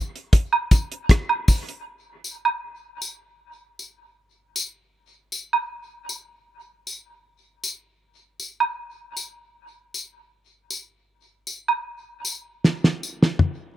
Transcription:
0.16 closed hi-hat soft
0.33 kick medium
0.33 closed hi-hat medium
0.53 high woodblock medium
0.71 kick medium
0.71 closed hi-hat medium
0.71 tambourine medium
0.92 closed hi-hat medium
1.09 kick loud
1.09 cross-stick medium
1.09 closed hi-hat medium
1.29 high woodblock medium
1.48 kick medium
1.48 open hi-hat medium
1.48 tambourine medium
1.69 closed hi-hat medium
2.24 tambourine medium
2.45 high woodblock medium
3.02 tambourine medium
3.79 tambourine soft
4.56 tambourine medium
5.32 tambourine medium
5.53 high woodblock medium
6.09 tambourine medium
6.87 tambourine soft
7.64 tambourine medium
8.40 tambourine medium
8.60 high woodblock medium
9.17 tambourine medium
9.94 tambourine soft
10.70 tambourine medium
11.47 tambourine medium
11.68 high woodblock medium
12.25 tambourine medium
12.64 snare medium
12.84 snare medium
13.03 tambourine soft
13.23 snare medium
13.39 mid tom medium

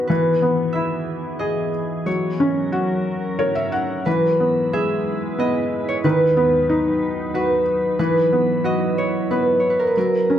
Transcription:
0.00 0.12 D#3 medium
0.00 0.12 B3 soft
0.00 2.02 B3 medium
0.00 0.12 D#4 medium
0.00 0.12 F#4 medium
0.07 2.04 E3 medium
0.07 2.02 E3 medium
0.07 2.04 G#4 medium
0.07 2.12 B4 medium
0.42 1.69 B3 medium
0.73 2.03 E4 medium
0.73 1.45 E5 medium
1.39 2.04 G#4 soft
1.39 3.18 D#5 medium
2.06 4.02 F#3 medium
2.06 4.04 F#3 medium
2.06 4.04 C#4 medium
2.06 4.04 A#4 medium
2.06 3.97 C#5 medium
2.40 3.69 C#4 medium
2.72 4.02 F#4 medium
3.39 4.04 A#4 soft
3.39 3.54 C#5 medium
3.55 3.71 E5 medium
3.72 4.04 F#5 medium
4.06 6.00 E3 medium
4.06 6.02 G#3 medium
4.06 6.02 E4 medium
4.06 6.04 B4 medium
4.06 9.92 B4 medium
4.40 5.37 B3 soft
4.73 6.00 G#4 medium
4.73 5.45 E5 medium
5.38 6.02 B3 soft
5.38 7.18 D#5 medium
5.89 5.95 C#5 medium
6.04 7.97 D#2 medium
6.04 7.95 D#3 medium
6.04 10.39 F#3 medium
6.04 7.97 D#4 medium
6.04 7.34 B4 medium
6.37 7.62 B3 medium
6.69 7.95 D#4 medium
7.34 7.97 F#4 medium
7.34 7.99 B4 medium
7.99 9.92 E3 medium
7.99 9.95 E4 medium
7.99 9.30 B4 medium
8.33 9.29 B3 soft
8.64 9.92 F#4 medium
8.64 10.39 D#5 medium
8.98 9.59 C#5 medium
9.31 9.94 B3 medium
9.31 9.70 B4 medium
9.60 10.39 C#5 medium
9.70 9.85 B4 medium
9.79 9.93 A#4 medium
9.87 10.04 B4 medium
9.97 10.39 F#3 soft
9.97 10.39 C#4 medium
9.97 10.39 A#4 medium
9.97 10.39 A#5 medium
10.30 10.39 C#4 soft

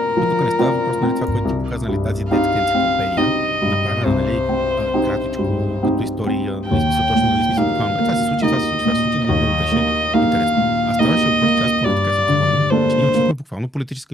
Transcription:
0.00 1.41 A#2 soft
0.00 0.17 F3 soft
0.00 0.59 C4 soft
0.00 0.13 F4 soft
0.00 1.45 A#4 medium
0.00 0.13 D5 soft
0.17 0.85 F3 soft
0.59 0.98 C4 soft
0.59 0.98 F4 soft
0.59 0.98 D5 soft
1.03 1.45 C4 soft
1.45 4.01 C2 soft
1.88 2.57 G2 soft
2.31 2.70 C4 soft
2.31 2.70 D#4 soft
2.31 2.71 G4 soft
2.31 3.19 F5 medium
2.75 3.16 C4 soft
3.17 3.57 C4 soft
3.17 3.57 D#4 soft
3.17 3.57 G4 soft
3.17 4.06 D#5 soft
3.62 4.32 G2 soft
4.05 6.67 C2 soft
4.05 5.82 C5 soft
4.49 4.92 C4 soft
4.94 5.34 C4 soft
4.94 5.34 D#4 soft
4.94 5.34 G4 soft
5.39 6.09 G2 soft
5.83 6.23 C4 soft
5.83 6.23 D#4 soft
5.83 6.23 G4 soft
6.27 6.71 C4 soft
6.69 9.25 D#2 soft
6.69 7.58 G5 soft
7.15 7.84 A#2 soft
7.57 7.96 A#3 soft
7.57 7.96 D#4 soft
7.57 7.97 G4 soft
7.57 8.44 F5 soft
7.99 8.41 A#3 soft
8.42 8.81 A#3 soft
8.42 8.82 D#4 soft
8.42 8.82 G4 soft
8.42 9.27 D#5 soft
8.85 9.54 A#2 soft
9.28 11.81 D#2 soft
9.28 10.15 D#5 soft
9.72 10.12 A#3 soft
10.14 10.53 A#3 soft
10.14 10.53 D#4 soft
10.14 10.53 G4 soft
10.14 11.00 F5 medium
10.57 11.25 A#2 soft
10.99 11.39 A#3 soft
10.99 11.39 D#4 soft
10.99 11.39 G4 soft
10.99 11.85 D#5 medium
11.42 11.85 A#3 soft
11.84 13.31 G2 soft
11.84 12.72 D5 medium
12.28 12.97 D3 soft
12.70 13.11 A#3 soft
12.70 13.11 D4 soft
12.70 13.11 A4 soft
12.70 13.31 C5 medium
13.15 13.31 A#3 soft

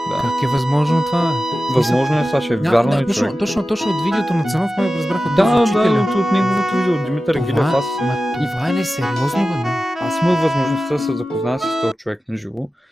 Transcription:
0.00 0.16 E3 medium
0.00 0.23 B3 medium
0.00 0.50 E4 medium
0.00 0.51 G#4 medium
0.00 0.82 B5 medium
0.23 0.88 B3 medium
0.54 1.12 E2 medium
0.85 2.19 B3 medium
0.85 1.85 B5 medium
1.20 1.84 E4 medium
1.51 2.09 E3 medium
1.51 3.47 G#4 medium
1.83 3.14 E4 medium
1.83 2.46 G#5 loud
2.20 2.81 B3 medium
2.49 3.07 E2 medium
2.83 4.12 B3 medium
3.17 3.79 E4 medium
3.48 4.05 E3 medium
3.48 4.41 G#4 medium
3.80 4.40 E4 medium
3.80 4.11 B5 medium
4.12 4.40 B3 medium
4.12 4.19 B4 medium
4.12 4.18 E5 medium
4.12 4.43 G#5 medium
4.44 5.02 B2 medium
4.44 4.80 F#5 medium
4.78 6.05 B3 medium
4.78 5.13 C#5 medium
5.11 5.74 D#4 medium
5.11 5.44 B4 medium
5.42 6.00 F#3 medium
5.42 7.34 F#4 medium
5.42 5.74 G#4 medium
5.73 7.03 D#4 medium
5.73 6.05 F#4 medium
6.07 6.70 B3 medium
6.07 7.33 F#4 loud
6.40 6.98 B2 medium
6.71 7.99 B3 medium
7.04 7.68 D#4 medium
7.36 7.95 F#3 medium
7.36 8.34 F#4 medium
7.69 8.30 D#4 medium
7.69 8.02 B5 medium
8.00 8.29 B3 medium
8.00 8.36 G#5 medium
8.32 8.92 A2 medium
8.32 8.71 F#5 medium
8.67 8.97 C#4 medium
8.67 9.00 C#5 medium
8.98 9.16 C#4 medium
8.98 9.10 F#4 medium
8.98 9.08 G#4 medium
8.98 9.32 B4 medium
9.16 9.32 E4 soft
9.33 9.91 E3 medium
9.33 9.41 B3 medium
9.33 9.65 E4 medium
9.33 9.42 E4 medium
9.33 9.63 G#4 medium
9.64 11.61 E4 medium
9.64 9.95 F#4 medium
9.96 11.23 E4 loud
10.00 10.63 C#4 medium
10.31 10.89 A2 medium
10.64 10.96 C#4 medium
10.98 11.92 C#4 medium
11.30 11.88 E3 medium
11.30 11.92 A4 medium
11.61 11.92 E4 medium
11.61 11.92 E5 loud

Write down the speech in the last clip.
Да. Как е възможно това? Възможно е, Саша, Да, вярно да, е точно, човек. точно, точно от видеото на Цанов май го разбрах от Да, да, от, от неговото видео, от Димитър Гилев. това, Аз, ма, това е несериозно, бе, мен. аз имах възможността да се запозная с този човек на живо